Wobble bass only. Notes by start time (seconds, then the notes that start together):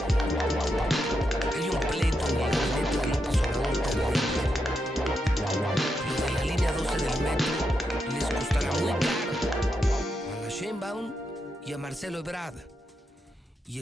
0.10 G1
0.30 D2
0.70 G1
1.11 G1
1.72 G1
2.12 D2
2.53 G1
3.34 C2
3.54 G1
3.95 C2
4.35 C2
4.96 C2
5.37 G2
6.18 C2
6.58 A#1
6.79 F1
7.19 A#1
7.60 A#1
8.20 A#1
8.61 F2
9.42 A#1
9.62 A#1
9.83 G1